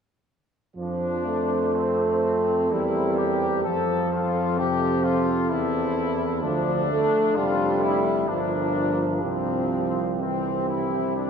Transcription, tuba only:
0.77 2.73 F2 soft
2.71 3.65 E2 soft
3.66 5.53 F2 medium
5.52 6.45 E2 soft
6.44 7.09 D2 medium
7.37 8.25 F1 soft
8.28 9.21 G1 soft
9.23 11.30 C2 soft

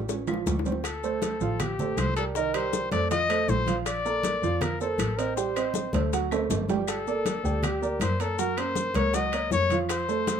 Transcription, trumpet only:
0.86 1.63 A4 medium
1.61 1.99 G4 medium
1.98 2.16 C5 medium
2.16 2.25 A4 medium
2.35 2.56 A#4 medium
2.54 2.91 C5 loud
2.92 3.09 D5 loud
3.11 3.51 D#5 loud
3.49 3.77 C5 loud
3.87 4.63 D5 loud
4.62 4.81 A#4 medium
4.81 5.19 A4 medium
5.17 5.35 A#4 medium
5.36 6.08 C5 medium
6.89 7.66 A4 medium
7.64 8.01 G4 medium
8.02 8.23 C5 loud
8.21 8.41 A4 medium
8.39 8.59 A#4 medium
8.58 8.97 C5 loud
8.96 9.16 C#5 loud
9.15 9.52 D#5 loud
9.53 9.78 C#5 loud
9.90 10.39 C5 loud

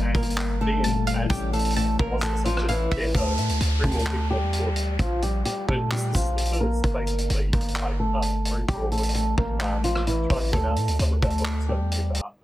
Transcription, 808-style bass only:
0.00 0.14 G1 loud
0.15 1.26 G1 loud
1.30 1.97 A1 loud
1.99 2.88 A1 loud
2.92 3.14 A1 loud
3.15 3.39 D2 loud
3.38 3.51 A2 loud
3.49 3.60 D2 loud
3.61 3.83 D2 loud
3.84 4.43 D2 loud
4.42 4.72 E2 loud
4.70 4.98 D2 loud
4.99 5.44 A#1 loud
5.69 6.13 A#2 loud
6.15 6.81 A#1 loud
6.84 7.28 G1 loud
7.30 7.52 G1 loud
7.53 8.65 G1 loud
8.69 9.35 A1 loud
9.38 10.26 A1 loud
10.30 10.52 A1 loud
10.53 10.78 D2 loud
10.76 10.89 A2 medium
10.88 10.99 D2 loud
10.99 11.21 D2 loud
11.22 11.82 D2 loud
11.80 12.10 E2 loud
12.09 12.22 D2 loud

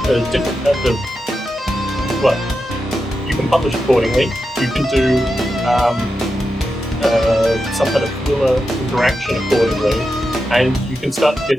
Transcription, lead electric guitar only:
0.04 0.44 D#4 medium
0.74 0.86 C6 medium
0.90 1.01 A#5 loud
1.05 1.15 C6 medium
1.16 1.28 A#5 medium
1.33 1.43 G5 medium
1.46 1.58 D#5 medium
1.58 2.75 C5 medium
4.05 4.17 C6 loud
4.17 4.29 A#5 medium
4.32 4.43 C6 medium
4.44 4.56 A#5 medium
4.58 4.70 G5 medium
4.71 4.84 D#5 medium
4.84 6.03 E5 medium
7.04 7.23 D5 medium
7.27 7.45 E5 medium
7.46 7.65 G5 medium
7.67 7.86 A5 medium
7.88 8.06 G5 medium
8.98 9.10 C6 loud
9.10 9.23 G5 medium
9.26 9.38 D#5 medium
9.40 9.51 C6 medium
9.53 9.65 G5 medium
9.67 9.77 D#5 medium
9.78 10.32 D#5 medium
11.37 11.51 E5 medium

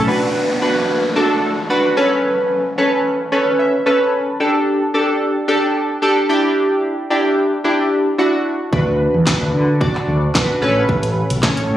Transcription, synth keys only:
0.07 0.49 D4 medium
0.07 0.49 F#4 medium
0.07 0.49 B4 loud
0.62 1.03 D4 medium
0.62 1.03 F#4 medium
0.62 1.04 B4 medium
1.16 1.57 D4 medium
1.16 1.57 F#4 medium
1.16 1.58 A4 loud
1.70 1.97 D4 medium
1.70 1.97 F#4 medium
1.70 1.96 B4 loud
1.97 2.62 C#4 medium
1.97 2.63 A4 medium
1.97 2.63 B4 loud
2.78 3.19 C#4 medium
2.78 3.20 A4 medium
2.78 3.20 B4 medium
3.32 3.74 C#4 medium
3.32 3.74 A4 medium
3.32 3.74 B4 loud
3.59 3.84 E5 medium
3.86 4.28 C#4 medium
3.86 4.28 A4 medium
3.86 4.28 B4 loud
3.86 4.36 A5 medium
4.40 4.82 D4 medium
4.40 4.82 G4 medium
4.40 4.82 A4 loud
4.94 5.36 D4 medium
4.94 5.36 G4 medium
4.94 5.36 A4 medium
5.48 5.90 D4 medium
5.48 5.90 G4 medium
5.48 5.90 A4 loud
6.02 6.28 D4 medium
6.02 6.28 G4 medium
6.02 6.29 A4 loud
6.29 6.95 D4 medium
6.29 6.95 E4 medium
6.29 6.95 G4 loud
7.10 7.52 D4 medium
7.10 7.52 E4 medium
7.10 7.52 G4 medium
7.64 8.06 D4 medium
7.64 8.06 E4 medium
7.64 8.06 G4 loud
8.18 8.60 D4 medium
8.18 8.60 E4 medium
8.18 8.60 F#4 loud
8.72 9.14 D4 medium
8.72 9.14 F#4 medium
8.72 9.14 B4 loud
9.26 9.68 D4 medium
9.26 9.68 F#4 medium
9.26 9.68 B4 medium
9.80 10.22 D4 medium
9.80 10.22 F#4 medium
9.80 10.22 D5 loud
10.35 10.62 D4 medium
10.35 10.62 F#4 medium
10.35 10.61 B4 loud
10.62 11.27 C#4 medium
10.62 11.27 A4 medium
10.62 11.28 B4 loud
11.43 11.77 C#4 medium
11.43 11.77 A4 medium
11.43 11.77 C#5 loud

